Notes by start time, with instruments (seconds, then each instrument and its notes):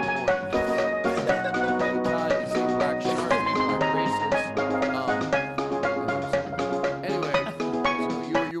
Already playing: steel pan A#3 C#4 F#4
0.00 upright bass F#2, steel pan G#5, closed hi-hat
0.08 steel pan G#5
0.16 steel pan G#5, closed hi-hat
0.28 steel pan C#5 F#5, kick, closed hi-hat, cowbell
0.42 upright bass F#2
0.53 steel pan A#3 C#4 F#4 B4 D#5, cross-stick, closed hi-hat
0.62 steel pan D#5
0.66 steel pan A#3 C#4 F#4 D#5, closed hi-hat
0.77 steel pan D#5, kick, cross-stick, closed hi-hat, cowbell
0.84 steel pan D#5
0.93 steel pan D#5
1.04 upright bass F#2, steel pan A#3 C#4 F#4 C#5 F5, closed hi-hat
1.17 upright bass C#2, cross-stick, closed hi-hat
1.29 upright bass B1, steel pan D#5 F#5, kick, closed hi-hat, cowbell
1.38 steel pan F#5
1.45 steel pan F#5
1.53 steel pan B3 D#4 F#4 F#5, cross-stick, closed hi-hat
1.60 steel pan F#5
1.67 upright bass F#2, steel pan B3 D#4 F#4 F#5, closed hi-hat
1.79 steel pan B4 D#5, kick, closed hi-hat, cowbell
1.94 steel pan B3 D#4 F#4
2.04 upright bass B1, steel pan B4 D#5, closed hi-hat
2.14 steel pan D#5
2.18 steel pan D#5, closed hi-hat
2.27 steel pan D#5, kick, closed hi-hat, cowbell
2.34 steel pan D#5
2.43 upright bass B1, steel pan D#5
2.51 steel pan D#5
2.55 steel pan B3 D#4 F#4 D#5, cross-stick, closed hi-hat
2.65 steel pan B3 D#4 F#4 D#5, closed hi-hat
2.74 steel pan D#5
2.79 steel pan D#5, kick, cross-stick, closed hi-hat, cowbell
2.88 steel pan D#5
3.05 upright bass B1, steel pan B3 D#4 F#4, closed hi-hat
3.18 upright bass F#2, cross-stick, closed hi-hat
3.30 upright bass G#1, steel pan G#5 C6, kick, closed hi-hat, cowbell
3.39 steel pan C6
3.46 steel pan C6
3.54 steel pan C4 D#4 G#4 C6, cross-stick, closed hi-hat
3.60 steel pan C6
3.69 upright bass D#2, steel pan C4 D#4 G#4 C6, closed hi-hat
3.81 steel pan D#5 A#5, kick, closed hi-hat, cowbell
3.89 steel pan A#5
3.93 steel pan C4 D#4 G#4 A#5
4.05 upright bass G#1, steel pan A#5, closed hi-hat
4.13 steel pan A#5
4.19 steel pan A#5, closed hi-hat
4.31 steel pan D#5 G#5, kick, closed hi-hat, cowbell
4.45 upright bass G#1
4.56 steel pan C4 D#4 G#4 C#5 F5, cross-stick, closed hi-hat
4.67 steel pan C4 D#4 G#4 F5, closed hi-hat
4.74 steel pan F5
4.81 steel pan F5, kick, cross-stick, closed hi-hat, cowbell
4.89 steel pan F5
4.97 steel pan F5
5.07 upright bass G#1, steel pan C4 D#4 G#4 D#5 F#5, closed hi-hat
5.21 upright bass D#2, cross-stick, closed hi-hat
5.33 upright bass C#2, steel pan F5 G#5, kick, closed hi-hat, cowbell
5.58 steel pan C#4 F4 G#4, cross-stick, closed hi-hat
5.71 upright bass G#1, steel pan C#4 F4 G#4, closed hi-hat
5.83 steel pan C#5 F5, kick, closed hi-hat, cowbell
5.96 steel pan C#4 F4 G#4
6.08 upright bass C#2, steel pan C#5 F5, closed hi-hat
6.16 steel pan F5
6.22 steel pan F5, closed hi-hat
6.30 steel pan F5, kick, closed hi-hat, cowbell
6.38 steel pan F5
6.45 upright bass C#2, steel pan F5
6.53 steel pan F5
6.58 upright bass B1, steel pan C#4 F4 G#4 F5, cross-stick, closed hi-hat
6.69 steel pan C#4 F4 G#4 F5, closed hi-hat
6.76 steel pan F5
6.83 upright bass C#2, steel pan F5, kick, cross-stick, closed hi-hat, cowbell
6.92 steel pan F5
7.08 upright bass D#2, steel pan C#4 F4 G#4, closed hi-hat
7.23 cross-stick, closed hi-hat
7.34 upright bass E2, steel pan B5 D#6, kick, closed hi-hat, cowbell
7.60 steel pan B3 E4 G#4, cross-stick, closed hi-hat
7.72 upright bass B1, steel pan B3 E4 G#4, closed hi-hat
7.84 steel pan G#5 C#6, kick, closed hi-hat, cowbell
7.98 steel pan B3 E4 G#4
8.10 upright bass E2, closed hi-hat
8.23 closed hi-hat
8.35 steel pan G#5 B5, kick, closed hi-hat, cowbell
8.48 upright bass E2